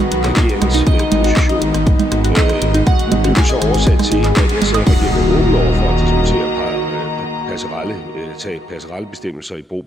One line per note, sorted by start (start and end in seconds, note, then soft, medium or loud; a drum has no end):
0.00 4.83 D#3 medium
0.00 4.83 G#3 medium
0.00 4.83 B3 medium
0.00 0.77 F#4 loud
0.00 0.77 F#5 loud
0.12 0.32 B1 loud
0.12 0.23 F#4 medium
0.12 closed hi-hat loud
0.24 0.30 F#4 medium
0.24 cross-stick medium
0.24 clap soft
0.24 closed hi-hat medium
0.37 0.43 D#4 loud
0.37 kick loud
0.37 clap loud
0.37 closed hi-hat medium
0.49 closed hi-hat medium
0.62 0.82 B1 loud
0.62 cross-stick medium
0.62 closed hi-hat loud
0.62 low conga loud
0.74 0.84 D#4 loud
0.74 closed hi-hat medium
0.87 2.27 D#4 loud
0.87 0.97 D#4 medium
0.87 2.27 D#5 loud
0.87 kick loud
0.87 closed hi-hat medium
0.99 cross-stick medium
0.99 closed hi-hat medium
1.12 1.32 G#1 loud
1.12 1.24 D#4 medium
1.12 closed hi-hat loud
1.12 low conga loud
1.24 1.30 F#4 medium
1.24 closed hi-hat medium
1.37 1.47 F#4 loud
1.37 kick loud
1.37 cross-stick medium
1.37 clap loud
1.37 closed hi-hat medium
1.49 1.61 D#5 loud
1.49 closed hi-hat medium
1.62 1.72 G#1 medium
1.62 closed hi-hat loud
1.74 1.95 G#1 medium
1.74 cross-stick medium
1.74 closed hi-hat medium
1.87 kick loud
1.87 closed hi-hat medium
1.99 2.09 D#4 medium
1.99 closed hi-hat medium
1.99 low conga loud
2.12 2.32 G#1 loud
2.12 2.23 F#4 medium
2.12 cross-stick medium
2.12 closed hi-hat loud
2.24 2.30 F#4 medium
2.24 closed hi-hat medium
2.37 2.43 D#4 loud
2.37 2.83 D#4 medium
2.37 2.83 D#5 medium
2.37 kick loud
2.37 clap loud
2.37 closed hi-hat medium
2.49 cross-stick medium
2.49 closed hi-hat medium
2.62 2.82 G#1 loud
2.62 closed hi-hat loud
2.74 2.84 D#4 loud
2.74 closed hi-hat medium
2.87 2.97 D#4 medium
2.87 3.33 F#4 loud
2.87 3.33 F#5 medium
2.87 kick loud
2.87 cross-stick medium
2.87 closed hi-hat medium
2.99 closed hi-hat medium
3.12 3.32 G#1 loud
3.12 3.24 D#4 medium
3.12 closed hi-hat loud
3.12 low conga loud
3.24 3.30 F#4 medium
3.24 cross-stick medium
3.24 closed hi-hat medium
3.37 3.47 F#4 loud
3.37 4.77 G#4 loud
3.37 4.77 G#5 loud
3.37 kick loud
3.37 clap loud
3.37 closed hi-hat medium
3.49 3.61 D#5 loud
3.49 closed hi-hat medium
3.62 3.72 G#1 medium
3.62 cross-stick medium
3.62 closed hi-hat loud
3.74 3.95 G#1 medium
3.74 closed hi-hat medium
3.87 kick loud
3.87 closed hi-hat medium
3.99 4.09 D#4 medium
3.99 cross-stick medium
3.99 closed hi-hat medium
3.99 low conga loud
4.12 4.32 G#1 loud
4.12 4.22 D#4 medium
4.12 closed hi-hat loud
4.24 4.34 D#5 medium
4.24 clap soft
4.24 closed hi-hat medium
4.37 4.47 D#4 medium
4.37 kick loud
4.37 cross-stick medium
4.37 clap loud
4.37 closed hi-hat medium
4.49 closed hi-hat medium
4.62 4.82 G#1 medium
4.62 closed hi-hat loud
4.62 low conga medium
4.74 4.80 D#5 loud
4.74 cross-stick medium
4.74 closed hi-hat medium
4.87 6.33 D#1 loud
4.87 8.38 D#3 medium
4.87 8.38 A#3 medium
4.87 5.10 D#4 medium
4.87 8.38 F#4 loud
4.87 8.38 F#4 medium
4.87 8.38 D#5 medium
4.87 8.38 F#5 loud
4.87 8.38 A#5 medium
4.87 kick loud
4.87 crash medium
4.87 impact medium